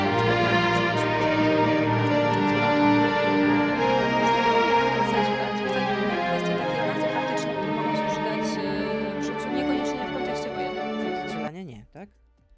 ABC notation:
X:1
M:4/4
L:1/16
Q:1/4=63
K:Gm
V:1 name="Violin section"
B d B d B d B d B d B d B d B d | _a e a e a e a e a e a e a e a e | A d A d A d A d ^f d f d f d f d |]
V:2 name="Violin section"
F4 E4 D8 | B6 _A2 G2 F2 E4 | E4 D8- D2 z2 |]
V:3 name="Viola section"
[G,G] [B,B] [G,G] [B,B] [G,G] [B,B] [G,G] [B,B] [G,G] [B,B] [G,G] [B,B] [G,G] [B,B] [G,G] [B,B] | [Cc] [_A,_A] [Cc] [A,A] [Cc] [A,A] [Cc] [A,A] [Cc] [A,A] [Cc] [A,A] [Cc] [A,A] [Cc] [A,A] | [G,G] [A,A] [G,G] [A,A] [G,G] [A,A] [G,G] [A,A] [^F,^F] [A,A] [F,F] [A,A] [F,F] [A,A] [F,F] [A,A] |]
V:4 name="Cello section" clef=bass
F,4 E,4 D,8 | B,6 _A,2 G,2 F,2 E,4 | E,4 D,8- D,2 z2 |]
V:5 name="Double bass section" clef=bass
B,,,4 B,,,4 B,,,4 B,,,4 | C,,4 C,,4 C,,4 C,,4 | D,,4 D,,4 D,,4 D,,4 |]